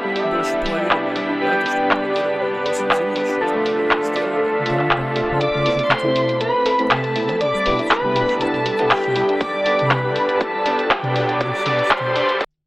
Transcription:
Already playing: detuned saw bass G1, ambient pad E3 G3 D4, supersaw synth G3 B3 D4 E4 G4, analog synth lead F5, synth texture B6
0.04 synth pluck G3
0.16 synth pluck G4, analog synth lead E5, open hi-hat
0.66 synth pluck G3, open hi-hat
0.83 analog synth lead D5
0.91 synth pluck B4, clap
1.16 synth pluck G3, open hi-hat
1.29 synth pluck D4
1.41 detuned saw bass G1, supersaw synth G3 B3 D4 G4 B4, ambient pad B3, analog synth lead G5
1.54 synth pluck G3
1.66 synth pluck D4, open hi-hat
1.91 synth pluck G3, analog synth lead D5, clap
2.04 synth pluck G4
2.16 open hi-hat
2.41 synth pluck G3, analog synth lead B4
2.66 synth pluck B4, open hi-hat
2.79 synth pluck G3
2.91 synth pluck D5, clap
3.16 synth pluck G3, open hi-hat
3.29 synth pluck D4
3.41 detuned saw bass D2, ambient pad D3 F4 A4, supersaw synth F3 A3 D4 F4 A4, analog synth lead A4, synth pluck A5
3.54 synth pluck A3
3.66 open hi-hat
3.79 synth pluck A4
3.91 clap
4.04 synth pluck A3
4.16 synth pluck D5, open hi-hat
4.66 synth pluck A3, open hi-hat
4.79 clap
4.91 synth pluck F5, clap
5.16 synth pluck A3, open hi-hat
5.29 synth pluck F4
5.41 ambient pad A2 A3 C4 A4, analog synth lead D5, violin section D6, synth texture B6, closed hi-hat, riser, shaker
5.54 synth pluck A3
5.66 supersaw synth A3 B3 C4 E4 A4, synth pluck C4, open hi-hat, shaker
5.79 closed hi-hat
5.91 synth pluck A3, analog synth lead C5, violin section C6, snare, clap, closed hi-hat, shaker
6.04 supersaw synth A3 C4 E4 A4, synth pluck E4
6.16 open hi-hat, shaker
6.29 closed hi-hat
6.41 supersaw synth A3 B3 C4 E4 A4, synth pluck A3, analog synth lead B4, violin section B5, closed hi-hat, shaker
6.66 synth pluck A4, snare, open hi-hat, shaker
6.79 supersaw synth A3 B3 C4 E4 A4, synth pluck A3, closed hi-hat
6.91 analog synth lead A4, synth pluck B4, violin section A5, snare, clap, closed hi-hat, shaker
7.04 closed hi-hat
7.16 synth pluck A3, supersaw synth A3 B3 C4 E4 A4, open hi-hat, shaker
7.29 synth pluck C4, closed hi-hat
7.41 ambient pad G2 G3 D4, synth pluck D5, analog synth lead D5, violin section D6, closed hi-hat, shaker
7.54 synth pluck G3
7.66 supersaw synth B3 D4 E4 G4 B4, open hi-hat
7.79 synth pluck E4, closed hi-hat
7.91 analog synth lead B4, violin section B5, snare, clap, closed hi-hat, shaker
8.04 synth pluck G3, supersaw synth B3 D4 E4 G4 B4
8.16 synth pluck G4, open hi-hat, shaker
8.29 closed hi-hat
8.41 supersaw synth B3 D4 E4 G4 B4, analog synth lead A4, violin section A5, closed hi-hat, shaker
8.54 closed hi-hat
8.66 synth pluck G3, open hi-hat, shaker
8.79 supersaw synth B3 D4 E4 G4 B4, snare, closed hi-hat
8.91 analog synth lead G4, synth pluck B4, violin section G5, clap, closed hi-hat, shaker
9.04 closed hi-hat
9.16 synth pluck G3, supersaw synth B3 D4 E4 G4 B4, open hi-hat, shaker
9.29 synth pluck D4, closed hi-hat
9.41 analog synth lead D5, violin section D6, kick, closed hi-hat, shaker
9.54 synth pluck G3
9.66 supersaw synth B3 D4 G4 B4 D5, synth pluck D4, open hi-hat, shaker
9.79 closed hi-hat
9.91 synth pluck G3, analog synth lead B4, violin section B5, kick, snare, clap, closed hi-hat, shaker
10.04 supersaw synth B3 D4 G4 B4 D5, synth pluck G4
10.16 open hi-hat, shaker
10.29 closed hi-hat
10.41 analog synth lead A4, violin section A5, kick, closed hi-hat, shaker
10.54 synth pluck G3
10.66 supersaw synth B3 D4 G4 B4 D5, synth pluck D4, snare, open hi-hat, shaker
10.79 closed hi-hat
10.91 synth pluck G3, analog synth lead G4, violin section G5, kick, snare, clap, closed hi-hat, shaker
11.04 supersaw synth B3 D4 G4 B4 D5, synth pluck G4, closed hi-hat
11.16 open hi-hat, shaker
11.29 closed hi-hat
11.41 ambient pad D2 D3 F4 A4, analog synth lead D5, violin section D6, kick, closed hi-hat, shaker
11.54 synth pluck G3
11.66 supersaw synth B3 D4 G4 B4 D5, synth pluck D4, open hi-hat
11.79 closed hi-hat
11.91 analog synth lead C5, violin section C6, kick, snare, clap, closed hi-hat, shaker
12.04 synth pluck G3
12.16 supersaw synth B3 D4 G4 B4 D5, synth pluck D4, open hi-hat, shaker
12.29 closed hi-hat
12.41 supersaw synth B3 D4 G4 B4 D5, analog synth lead B4, violin section B5, kick, closed hi-hat, shaker

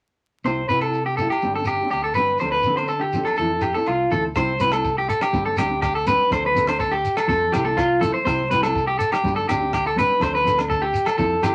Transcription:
0.44 fingered electric bass C2, clean electric guitar C4 E4 G4 C5, low agogo, shekere
0.69 fingered electric bass C3, clean electric guitar C4 E4 G4 B4, shekere
0.81 clean electric guitar G4 A4, low agogo
0.85 clean electric guitar E4
0.93 shekere
1.06 clean electric guitar G4
1.17 clean electric guitar A4, muted clean electric guitar stroke, shekere
1.21 clean electric guitar E4 G4
1.29 clean electric guitar G4, low agogo, shekere
1.41 fingered electric bass G1, clean electric guitar G3 C4 D4 G4, shekere
1.55 clean electric guitar D4 G4 A4
1.60 clean electric guitar C4
1.65 clean electric guitar G4, low agogo, shekere
1.79 clean electric guitar G4, shekere
1.83 clean electric guitar C4 D4
1.90 fingered electric bass D2, clean electric guitar G4, low agogo, shekere
2.04 clean electric guitar A4
2.14 clean electric guitar G3 C4 B4, shekere
2.18 fingered electric bass G1, clean electric guitar D4 G4
2.27 shekere
2.38 fingered electric bass D2, clean electric guitar F3 C4 C5, low agogo, shekere
2.43 clean electric guitar D4 A4
2.52 clean electric guitar B4
2.63 fingered electric bass D3, clean electric guitar F3 C4, shekere
2.67 clean electric guitar D4 A4
2.77 clean electric guitar D4 A4 C5, low agogo
2.81 clean electric guitar C4
2.87 clean electric guitar A4, shekere
3.01 clean electric guitar G4
3.13 clean electric guitar F3 C4 D4, shekere
3.18 clean electric guitar A4
3.25 clean electric guitar A4, low agogo, shekere
3.36 fingered electric bass F2, clean electric guitar E3 E4 A4, muted clean electric guitar stroke, shekere
3.52 clean electric guitar E4 A4
3.61 clean electric guitar G4, low agogo, shekere
3.73 clean electric guitar E4 A4, shekere
3.78 clean electric guitar C4
3.86 fingered electric bass C2, clean electric guitar F4, low agogo, shekere
4.11 fingered electric bass D2, clean electric guitar E3 C4 E4 A4, shekere
4.23 shekere
4.35 fingered electric bass C2, clean electric guitar G3 C4 E4 G4 C5, kick, cross-stick, low agogo, shekere
4.59 clean electric guitar G3 C4 E4 B4, closed hi-hat, shekere
4.63 clean electric guitar G4
4.72 clean electric guitar C4 E4 A4, cross-stick, low agogo
4.84 kick, shekere
4.98 clean electric guitar G4
5.09 clean electric guitar A4, closed hi-hat, shekere
5.21 clean electric guitar G4, cross-stick, low agogo
5.33 fingered electric bass G1, clean electric guitar G3 C4 D4 G4, kick, shekere
5.46 clean electric guitar A4
5.56 fingered electric bass D2, clean electric guitar G3 C4 D4 G4, cross-stick, closed hi-hat, low agogo, shekere
5.69 clean electric guitar C4 D4 G4
5.82 clean electric guitar G4, kick, cross-stick, low agogo, shekere
5.95 clean electric guitar A4
6.07 clean electric guitar G3 C4 D4 G4 B4, closed hi-hat, shekere
6.30 fingered electric bass D2, clean electric guitar F3 C4 D4 A4 C5, kick, cross-stick, low agogo, shekere
6.46 clean electric guitar B4
6.54 clean electric guitar F3 C4 D4 A4, closed hi-hat, shekere
6.67 clean electric guitar C4 D4 A4 C5, cross-stick, low agogo
6.79 clean electric guitar A4, kick, shekere
6.91 clean electric guitar G4
7.05 closed hi-hat, shekere
7.17 clean electric guitar A4, cross-stick, low agogo
7.28 fingered electric bass F2, clean electric guitar F3 C4 A4, muted clean electric guitar stroke, kick, shekere
7.52 fingered electric bass C2, clean electric guitar F3 C4 E4 G4 A4, cross-stick, closed hi-hat, low agogo, shekere
7.65 clean electric guitar C4 E4 A4
7.77 clean electric guitar F4, kick, cross-stick, low agogo, shekere
8.01 clean electric guitar F3 C4 E4 A4, closed hi-hat, shekere
8.14 clean electric guitar C5
8.24 fingered electric bass C2, clean electric guitar G3 C4 E4 G4 C5, kick, cross-stick, low agogo
8.29 shekere
8.50 clean electric guitar G3 C4 E4 G4 B4, closed hi-hat, shekere
8.62 clean electric guitar C4 E4 G4 A4, cross-stick, low agogo
8.75 kick, shekere
8.87 clean electric guitar G4
8.99 clean electric guitar A4, closed hi-hat, shekere
9.12 clean electric guitar G4, cross-stick, low agogo
9.24 fingered electric bass G1, clean electric guitar G3 D4 G4, muted clean electric guitar stroke, kick, shekere
9.36 clean electric guitar A4
9.49 fingered electric bass D2, clean electric guitar C4 D4 G4, muted clean electric guitar stroke, cross-stick, closed hi-hat, low agogo, shekere
9.60 clean electric guitar C4 D4 G4
9.73 clean electric guitar G4, kick, cross-stick, low agogo, shekere
9.87 clean electric guitar A4
9.96 clean electric guitar G3 C4 D4 G4 B4, closed hi-hat, shekere
10.19 fingered electric bass D2, clean electric guitar F3 C4 D4 A4 C5, kick, cross-stick, low agogo
10.23 shekere
10.35 clean electric guitar B4
10.44 clean electric guitar F3 C4 D4 A4, closed hi-hat, shekere
10.57 clean electric guitar C4 D4 A4, cross-stick, low agogo
10.70 clean electric guitar A4, kick, shekere
10.82 clean electric guitar G4
10.94 closed hi-hat, shekere
11.06 clean electric guitar A4, cross-stick, low agogo
11.18 fingered electric bass F2, clean electric guitar F3 C4 E4 A4, kick, shekere
11.42 fingered electric bass G1, clean electric guitar F3 C4 E4 G4 A4, cross-stick, closed hi-hat, low agogo, shekere

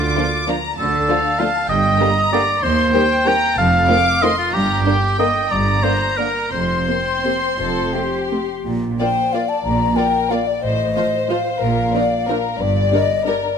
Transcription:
Already playing: double bass section D2, cello section D3, oboe F4, violin section D6
0.15 viola section F3 A#3, violin section D4 F4
0.47 viola section F3 A#3, violin section D4 F4 A#5
0.78 double bass section D2, cello section D3, oboe A4, violin section A5
1.09 viola section F3 A3, violin section D4 F4 F5
1.39 viola section F3 A3, violin section D4 F4 A5, oboe F5
1.69 double bass section G1, cello section G2, oboe D#5, violin section G5
1.99 viola section D3 G3, violin section A#3 G4 A#5
2.32 viola section D3 G3, violin section A#3 G4, oboe D5
2.63 cello section D#2, double bass section D#2, oboe C5, violin section C6
2.93 viola section D#3 G3, violin section C4 G4 G5
3.25 viola section D#3 G3, violin section C4 G4 A#5, oboe G5
3.58 double bass section F1, cello section F2, oboe F5, violin section A5
3.89 viola section D#3 A3, violin section C4 F4 D6
4.22 viola section D#3 A3, violin section C4 F4 C6, oboe D#5
4.38 oboe F4
4.54 double bass section G1, cello section G2, oboe G4, violin section A#5
4.85 viola section D3 A#3, violin section A#3 D4 G5
5.18 viola section D3 A#3, violin section A#3 D4, oboe D#5
5.51 double bass section G1, cello section G2, oboe D5, violin section A#5
5.83 viola section D3 A#3, violin section A#3 D4, oboe C5
6.17 viola section D3 A#3, violin section A#3 D4, oboe A#4
6.52 double bass section F1, cello section F2, oboe C5, violin section C6
6.87 viola section C3 A#3, violin section C4
7.24 viola section C3 A#3
7.59 double bass section F1, cello section F2, violin section A4
7.94 viola section C3 A3, violin section G4
8.32 viola section C3 A3
8.66 double bass section A#1, cello section A#2
8.99 viola section A#3 F4, violin section C5 D5, flute G5
9.33 viola section A#3 F4, violin section D5, flute F5
9.49 flute A5
9.64 double bass section A#1, cello section A#2, flute A#5
9.96 viola section A#3 F4, violin section A#4 D5, flute G5
10.30 viola section A#3 F4, violin section D5, flute F5
10.47 flute D5
10.62 double bass section A1, cello section A2, violin section C5, flute D#5
10.96 viola section F3 F4, violin section C5
11.29 viola section F3 F4, violin section C5, flute F5
11.62 double bass section A#1, cello section A#2, violin section A#4
11.94 viola section F3 D4, violin section A#4 D5
12.28 viola section F3 D4, violin section A#4
12.59 double bass section G1, cello section G2, violin section D5
12.92 viola section G3 D4, violin section A#4, flute D#5
13.26 viola section G3 D4, violin section A#4, flute D5

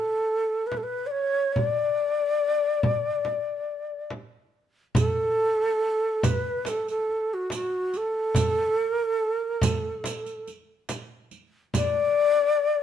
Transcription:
Already playing: ney A4
0.67 ney B4
0.72 frame drum
0.77 ney A4
0.83 ney B4
1.07 ney D5
1.11 ney C#5
1.53 ney C#5, frame drum
1.64 ney D5
2.83 frame drum
3.25 frame drum
4.10 frame drum
4.95 ney A4, riq, frame drum, tombak dum
5.18 tombak ka
6.23 ney B4, riq, frame drum, tombak dum
6.46 tombak ka
6.65 ney A4, riq, tombak tek, frame drum
6.88 ney A4, riq
7.09 tombak ka
7.34 ney F#4
7.50 ney F#4, riq, tombak tek, frame drum
7.94 ney A4, riq, tombak ka
8.35 riq, frame drum, tombak dum
8.57 tombak ka
8.86 ney A#4
9.11 ney A4
9.37 ney A#4
9.61 ney A4, riq, frame drum, tombak dum
9.83 tombak ka
10.04 riq, tombak tek, frame drum
10.26 riq
10.47 riq, tombak ka
10.89 riq, tombak tek, frame drum
11.31 riq, tombak ka
11.74 ney D5, riq, frame drum, tombak dum
11.95 tombak ka

